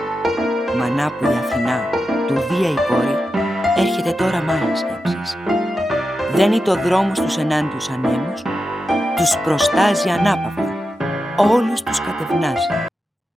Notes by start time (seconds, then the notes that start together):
Already playing: G1 A4
0.25 A#4
0.37 A#3 C4 D4 E4
0.68 C5
0.79 G1
1.23 A#3 C4 D4 E4 D5
1.51 E5
1.65 G1
1.93 A#4
2.08 A#3 C4 D4 E4
2.36 C5
2.49 G1
2.77 D5
2.92 A#3 C4 D4 E4
3.34 G2 G3 E5
3.64 F5
3.76 G3 A#3 F4
4.07 C5
4.19 C2
4.49 E5
4.61 A#3 C4 D4 E4
5.05 F2
5.46 G3 A3 D#4 F4 F5
5.77 D#5
5.90 C2 D5
6.19 C5
6.33 G3 A3 D#4 F4
6.74 C2 E5
7.17 A#3 C4 D4 E4
7.61 G1
8.04 A#3 C4 D4 E4
8.46 G1 G2
8.89 A#3 C4 D4 E4 G5
9.17 F5
9.31 G1 E5
9.60 D5
9.72 A#3 C4 D4 E4
10.14 E2 G5
10.57 G3 D4 E4
11.00 A1 C#3
11.43 A3 C#4 G4
11.87 D2
12.29 C4 D4 F4 G5
12.56 F5
12.70 A1 E5